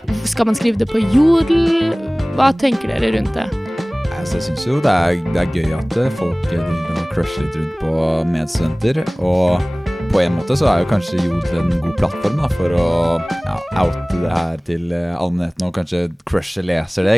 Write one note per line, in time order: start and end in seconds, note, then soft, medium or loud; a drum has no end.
0.08 0.38 A1 loud
0.08 0.19 A3 medium
0.08 0.22 C#4 medium
0.08 0.23 G4 medium
0.08 0.23 C5 medium
0.08 kick loud
0.08 crash medium
0.34 0.46 C4 medium
0.34 muted clean electric guitar stroke soft
0.34 closed hi-hat medium
0.48 0.59 C#4 soft
0.48 0.59 G4 medium
0.48 0.58 C#5 medium
0.48 muted clean electric guitar stroke soft
0.60 0.72 C#4 medium
0.60 muted clean electric guitar stroke soft
0.60 snare loud
0.60 clap loud
0.60 closed hi-hat medium
0.74 0.85 G1 medium
0.74 muted clean electric guitar stroke soft
0.87 1.16 A4 loud
0.87 muted clean electric guitar stroke soft
0.87 closed hi-hat medium
1.01 1.11 A1 medium
1.01 1.12 A3 medium
1.01 1.12 C#4 medium
1.01 1.12 G4 medium
1.01 1.13 C5 medium
1.13 1.33 C#2 loud
1.13 1.28 C#4 medium
1.13 1.28 G4 medium
1.13 1.32 G4 medium
1.13 1.27 C5 medium
1.13 muted clean electric guitar stroke soft
1.13 kick medium
1.13 closed hi-hat medium
1.28 muted clean electric guitar stroke soft
1.33 1.49 A4 medium
1.40 1.52 G3 medium
1.40 1.51 C#4 medium
1.40 1.52 G4 medium
1.40 1.52 C#5 medium
1.40 kick medium
1.40 closed hi-hat medium
1.50 1.68 G4 medium
1.50 muted clean electric guitar stroke soft
1.54 1.64 C2 medium
1.54 1.65 A3 medium
1.66 1.95 E4 medium
1.66 muted clean electric guitar stroke soft
1.66 snare loud
1.66 clap medium
1.66 closed hi-hat medium
1.80 1.90 A2 medium
1.80 1.91 A3 medium
1.80 1.91 C#4 medium
1.80 1.92 G4 medium
1.80 1.92 C5 medium
1.92 2.04 G3 medium
1.92 2.22 D#4 medium
1.92 muted clean electric guitar stroke soft
1.92 closed hi-hat medium
2.07 2.17 F#1 medium
2.07 muted clean electric guitar stroke soft
2.19 2.49 G1 loud
2.19 2.47 D4 medium
2.19 2.44 F4 medium
2.19 2.44 A4 medium
2.19 2.45 C5 medium
2.19 kick loud
2.19 closed hi-hat medium
2.33 muted clean electric guitar stroke soft
2.33 closed hi-hat medium
2.46 2.57 F3 medium
2.46 closed hi-hat medium
2.60 2.70 A3 medium
2.60 muted clean electric guitar stroke soft
2.72 2.83 C4 medium
2.72 3.01 G4 medium
2.72 muted clean electric guitar stroke soft
2.72 snare loud
2.72 clap medium
2.72 closed hi-hat medium
2.87 2.96 A1 medium
2.87 muted clean electric guitar stroke soft
2.98 3.14 F4 medium
2.98 3.14 A4 medium
2.98 3.12 A4 medium
2.98 3.12 C5 medium
2.98 muted clean electric guitar stroke soft
2.98 kick medium
2.98 closed hi-hat medium
3.13 3.25 C2 medium
3.13 3.23 G3 medium
3.13 3.26 F4 medium
3.13 muted clean electric guitar stroke soft
3.13 closed hi-hat medium
3.24 3.36 D2 loud
3.24 3.41 G4 medium
3.24 muted clean electric guitar stroke soft
3.24 kick medium
3.24 closed hi-hat medium
3.39 3.49 A3 medium
3.39 3.53 C5 medium
3.39 muted clean electric guitar stroke soft
3.51 3.62 G2 loud
3.51 3.93 A4 loud
3.51 muted clean electric guitar stroke soft
3.51 kick loud
3.51 closed hi-hat medium
3.66 3.75 A3 medium
3.66 3.79 F4 medium
3.66 3.80 A4 medium
3.66 3.80 C5 medium
3.78 3.89 G3 medium
3.78 muted clean electric guitar stroke soft
3.78 snare loud
3.78 clap loud
3.78 closed hi-hat medium
3.92 4.02 C2 medium
3.92 4.06 D5 loud
3.92 muted clean electric guitar stroke soft
4.04 4.15 F1 medium
4.04 4.16 F4 medium
4.04 4.17 A4 medium
4.04 4.59 C5 loud
4.04 4.17 C5 medium
4.04 kick loud
4.04 closed hi-hat medium
4.18 4.32 G1 medium
4.18 4.28 F3 medium
4.18 4.29 F4 soft
4.18 4.29 A4 medium
4.18 4.29 C5 medium
4.30 4.62 A1 loud
4.30 4.42 A3 medium
4.30 4.45 C#4 medium
4.30 4.46 G4 medium
4.30 4.46 C5 loud
4.30 kick loud
4.30 closed hi-hat medium
4.46 closed hi-hat medium
4.57 4.68 C4 medium
4.57 4.72 A4 medium
4.57 muted clean electric guitar stroke soft
4.57 closed hi-hat medium
4.72 4.83 C#4 soft
4.72 4.83 G4 soft
4.72 5.48 A4 medium
4.72 4.82 C#5 soft
4.72 muted clean electric guitar stroke soft
4.84 4.95 C#4 medium
4.84 muted clean electric guitar stroke soft
4.84 snare loud
4.84 clap medium
4.84 closed hi-hat medium
4.98 5.08 G1 medium
4.98 muted clean electric guitar stroke soft
5.11 muted clean electric guitar stroke soft
5.11 closed hi-hat medium
5.26 5.35 A1 medium
5.26 5.35 A3 medium
5.26 5.37 C#4 medium
5.26 5.37 G4 medium
5.26 5.38 C5 medium
5.38 5.57 C#2 medium
5.38 5.52 C#4 medium
5.38 5.52 G4 medium
5.38 5.51 C5 medium
5.38 muted clean electric guitar stroke soft
5.38 kick medium
5.38 closed hi-hat medium
5.52 muted clean electric guitar stroke soft
5.64 5.75 G3 medium
5.64 5.76 C#4 medium
5.64 5.77 G4 medium
5.64 5.77 C#5 medium
5.64 kick medium
5.64 closed hi-hat medium
5.78 5.87 C2 medium
5.78 5.88 A3 medium
5.78 muted clean electric guitar stroke soft
5.90 6.16 C5 medium
5.90 muted clean electric guitar stroke soft
5.90 snare loud
5.90 clap medium
5.90 closed hi-hat medium
6.05 6.14 A2 medium
6.05 6.15 A3 medium
6.05 6.17 C#4 medium
6.05 6.17 G4 medium
6.05 6.18 C5 medium
6.17 6.28 G3 medium
6.17 6.33 C#5 loud
6.17 muted clean electric guitar stroke soft
6.17 closed hi-hat medium
6.32 6.41 F#1 loud
6.32 6.46 A4 loud
6.32 muted clean electric guitar stroke soft
6.43 6.73 G1 loud
6.43 6.69 F4 medium
6.43 6.70 A4 loud
6.43 6.59 C5 loud
6.43 6.70 C5 medium
6.43 kick loud
6.43 closed hi-hat medium
6.58 6.71 D#5 loud
6.58 muted clean electric guitar stroke soft
6.69 6.81 F3 medium
6.69 7.13 D5 loud
6.69 open hi-hat medium
6.85 6.94 A3 medium
6.85 muted clean electric guitar stroke soft
6.96 7.08 C4 medium
6.96 muted clean electric guitar stroke soft
6.96 snare loud
6.96 clap loud
6.96 closed hi-hat medium
7.11 7.20 A1 medium
7.11 7.23 C5 loud
7.11 muted clean electric guitar stroke soft
7.23 7.38 F4 medium
7.23 7.79 A4 loud
7.23 7.38 A4 medium
7.23 7.37 C5 loud
7.23 muted clean electric guitar stroke soft
7.23 kick medium
7.23 open hi-hat medium
7.37 7.46 C2 medium
7.37 7.47 G3 medium
7.37 muted clean electric guitar stroke soft
7.37 closed hi-hat medium
7.77 7.91 G4 loud
7.91 8.66 F4 medium
8.55 8.85 A1 loud
8.55 8.66 A3 medium
8.55 8.70 C#4 medium
8.55 8.70 G4 medium
8.55 8.71 C5 loud
8.55 kick loud
8.55 closed hi-hat medium
8.55 tambourine medium
8.69 closed hi-hat medium
8.81 8.92 C4 medium
8.81 muted clean electric guitar stroke soft
8.81 closed hi-hat medium
8.81 tambourine soft
8.95 9.06 C#4 soft
8.95 9.07 G4 soft
8.95 9.06 C#5 medium
8.95 muted clean electric guitar stroke soft
9.07 9.19 C#4 medium
9.07 muted clean electric guitar stroke soft
9.07 snare loud
9.07 clap loud
9.07 closed hi-hat medium
9.07 tambourine loud
9.21 9.31 G1 medium
9.21 muted clean electric guitar stroke soft
9.33 muted clean electric guitar stroke soft
9.33 closed hi-hat medium
9.33 tambourine medium
9.47 9.57 A1 medium
9.47 9.58 A3 medium
9.47 9.59 C#4 medium
9.47 9.60 G4 medium
9.47 9.60 C5 medium
9.47 closed hi-hat soft
9.59 9.80 C#2 loud
9.59 9.75 C#4 medium
9.59 9.66 G4 medium
9.59 9.74 G4 medium
9.59 9.72 C5 medium
9.59 muted clean electric guitar stroke soft
9.59 kick medium
9.59 closed hi-hat medium
9.73 9.85 G4 medium
9.73 muted clean electric guitar stroke soft
9.86 9.97 G3 medium
9.86 9.98 C#4 medium
9.86 9.98 G4 medium
9.86 10.29 A4 loud
9.86 9.99 C#5 medium
9.86 kick loud
9.86 closed hi-hat medium
9.86 tambourine soft
10.00 10.10 C2 medium
10.00 10.10 A3 medium
10.00 muted clean electric guitar stroke soft
10.12 muted clean electric guitar stroke soft
10.12 snare loud
10.12 clap medium
10.12 closed hi-hat loud
10.12 tambourine medium
10.26 10.37 A2 medium
10.26 10.36 A3 medium
10.26 10.38 C#4 medium
10.26 10.40 G4 medium
10.26 10.38 G4 medium
10.26 10.39 C5 medium
10.38 10.50 G3 medium
10.38 10.54 A4 medium
10.38 muted clean electric guitar stroke soft
10.38 closed hi-hat medium
10.38 tambourine soft
10.53 10.63 F#1 medium
10.53 10.93 G4 medium
10.53 muted clean electric guitar stroke soft
10.65 10.96 G1 loud
10.65 10.90 F4 loud
10.65 10.91 A4 medium
10.65 10.91 C5 loud
10.65 kick loud
10.65 closed hi-hat medium
10.65 tambourine medium
10.80 muted clean electric guitar stroke soft
10.80 closed hi-hat medium
10.91 11.04 F3 medium
10.91 11.32 C5 medium
10.91 closed hi-hat medium
10.91 tambourine soft
11.07 11.17 A3 medium
11.07 muted clean electric guitar stroke medium
11.18 11.30 C4 medium
11.18 muted clean electric guitar stroke soft
11.18 snare loud
11.18 clap medium
11.18 closed hi-hat medium
11.18 tambourine loud
11.30 11.42 A1 medium
11.30 11.45 D5 medium
11.30 muted clean electric guitar stroke soft
11.43 11.59 F4 medium
11.43 11.59 A4 loud
11.43 11.59 C5 loud
11.43 11.58 C5 loud
11.43 muted clean electric guitar stroke soft
11.43 kick medium
11.43 closed hi-hat medium
11.43 tambourine medium
11.58 11.71 C2 medium
11.58 11.69 G3 medium
11.58 11.70 D5 medium
11.58 muted clean electric guitar stroke soft
11.58 closed hi-hat soft
11.69 11.82 D2 loud
11.69 11.82 C5 medium
11.69 muted clean electric guitar stroke soft
11.69 kick medium
11.69 closed hi-hat medium
11.69 tambourine soft
11.82 11.96 A3 medium
11.82 11.97 D5 medium
11.82 muted clean electric guitar stroke soft
11.95 12.08 G2 loud
11.95 12.11 C5 medium
11.95 muted clean electric guitar stroke soft
11.95 kick medium
11.95 closed hi-hat medium
11.95 tambourine soft
12.09 12.22 A4 medium
12.09 12.24 C5 medium
12.09 12.36 D5 medium
12.13 12.23 A3 medium
12.13 12.22 F4 medium
12.23 12.35 G3 medium
12.23 muted clean electric guitar stroke soft
12.23 snare loud
12.23 clap loud
12.23 closed hi-hat medium
12.23 tambourine medium
12.36 12.48 C2 medium
12.36 12.49 D5 medium
12.36 muted clean electric guitar stroke medium
12.50 12.61 F1 medium
12.50 12.62 F4 medium
12.50 12.63 A4 medium
12.50 12.63 C5 loud
12.50 12.62 C5 medium
12.50 kick loud
12.50 closed hi-hat medium
12.50 tambourine soft
12.63 12.75 G1 medium
12.63 12.75 F3 medium
12.63 12.75 F4 medium
12.63 12.75 A4 medium
12.63 12.74 C5 medium
12.63 12.73 C5 medium
12.73 12.77 C5 medium
12.73 12.91 C#5 loud
12.77 13.07 A1 loud
12.77 12.89 A3 medium
12.77 12.92 C#4 medium
12.77 12.93 G4 loud
12.77 12.93 C5 medium
12.77 kick loud
12.77 closed hi-hat medium
12.77 tambourine medium
12.90 13.04 D#5 medium
12.90 closed hi-hat medium
13.02 13.15 C4 medium
13.02 13.27 E5 loud
13.02 muted clean electric guitar stroke soft
13.02 closed hi-hat medium
13.02 tambourine soft
13.19 13.29 C#4 medium
13.19 13.29 G4 medium
13.19 13.28 C#5 medium
13.19 muted clean electric guitar stroke soft
13.28 13.42 C#4 medium
13.28 13.41 G5 loud
13.28 snare loud
13.28 clap medium
13.28 closed hi-hat medium
13.28 tambourine loud
13.42 13.54 G1 medium
13.42 13.56 D#5 loud
13.46 muted clean electric guitar stroke medium
13.54 13.69 C#5 loud
13.54 muted clean electric guitar stroke soft
13.54 closed hi-hat medium
13.54 tambourine medium
13.68 13.80 A1 medium
13.68 14.49 E5 medium
13.68 closed hi-hat medium
13.72 13.81 A3 medium
13.72 13.83 C#4 medium
13.72 13.85 G4 medium
13.72 13.85 C5 medium
13.83 14.03 C#2 loud
13.83 13.98 C#4 medium
13.83 13.99 G4 medium
13.83 13.97 C5 medium
13.83 muted clean electric guitar stroke soft
13.83 kick medium
13.83 closed hi-hat medium
13.98 muted clean electric guitar stroke soft
14.10 14.21 G3 medium
14.10 14.22 C#4 medium
14.10 14.22 G4 medium
14.10 14.23 C#5 medium
14.10 kick medium
14.10 closed hi-hat medium
14.10 tambourine soft
14.24 14.33 A1 loud
14.24 14.34 A3 medium
14.24 muted clean electric guitar stroke soft
14.35 muted clean electric guitar stroke soft
14.35 snare loud
14.35 clap medium
14.35 closed hi-hat loud
14.35 tambourine medium